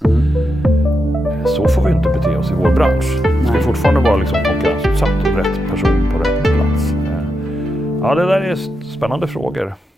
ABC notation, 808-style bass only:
X:1
M:4/4
L:1/16
Q:1/4=150
K:Ddor
V:1 name="808-style bass" clef=bass
D,,6 D,,4- D,, C,,4- C,, | C,,8- C,,2 C,,6 | D,,6 D,,8- D,,2 | G,,,8- G,,,2 G,,,6 |
D,,16 | z16 |]